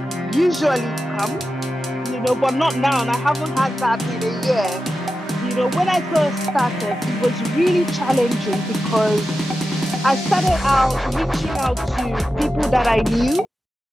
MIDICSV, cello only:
0, 0, Header, 1, 2, 480
1, 0, Start_track
1, 0, Tempo, 431655
1, 127, Time_signature, 4, 2, 24, 8
1, 14956, End_track
2, 0, Start_track
2, 0, Title_t, "Cello"
2, 0, Program_c, 0, 42
2, 126, Note_on_c, 0, 53, 100
2, 388, Note_off_c, 0, 53, 0
2, 607, Note_on_c, 0, 51, 97
2, 1472, Note_off_c, 0, 51, 0
2, 1567, Note_on_c, 0, 48, 98
2, 2432, Note_off_c, 0, 48, 0
2, 2526, Note_on_c, 0, 48, 103
2, 3871, Note_off_c, 0, 48, 0
2, 3966, Note_on_c, 0, 55, 89
2, 4227, Note_off_c, 0, 55, 0
2, 4446, Note_on_c, 0, 53, 88
2, 4907, Note_off_c, 0, 53, 0
2, 4925, Note_on_c, 0, 55, 92
2, 5187, Note_off_c, 0, 55, 0
2, 5405, Note_on_c, 0, 53, 90
2, 5867, Note_off_c, 0, 53, 0
2, 5885, Note_on_c, 0, 55, 96
2, 6147, Note_off_c, 0, 55, 0
2, 6366, Note_on_c, 0, 53, 92
2, 6827, Note_off_c, 0, 53, 0
2, 6846, Note_on_c, 0, 55, 100
2, 7108, Note_off_c, 0, 55, 0
2, 7327, Note_on_c, 0, 53, 95
2, 7787, Note_off_c, 0, 53, 0
2, 7805, Note_on_c, 0, 55, 102
2, 8067, Note_off_c, 0, 55, 0
2, 8286, Note_on_c, 0, 55, 98
2, 8547, Note_off_c, 0, 55, 0
2, 8766, Note_on_c, 0, 55, 100
2, 9028, Note_off_c, 0, 55, 0
2, 9245, Note_on_c, 0, 55, 105
2, 9507, Note_off_c, 0, 55, 0
2, 9725, Note_on_c, 0, 55, 103
2, 9946, Note_off_c, 0, 55, 0
2, 9965, Note_on_c, 0, 55, 106
2, 10186, Note_off_c, 0, 55, 0
2, 10205, Note_on_c, 0, 55, 102
2, 10427, Note_off_c, 0, 55, 0
2, 10445, Note_on_c, 0, 55, 104
2, 10667, Note_off_c, 0, 55, 0
2, 10686, Note_on_c, 0, 55, 108
2, 10907, Note_off_c, 0, 55, 0
2, 10926, Note_on_c, 0, 55, 104
2, 11147, Note_off_c, 0, 55, 0
2, 11166, Note_on_c, 0, 55, 107
2, 11387, Note_off_c, 0, 55, 0
2, 11405, Note_on_c, 0, 55, 104
2, 11627, Note_off_c, 0, 55, 0
2, 14956, End_track
0, 0, End_of_file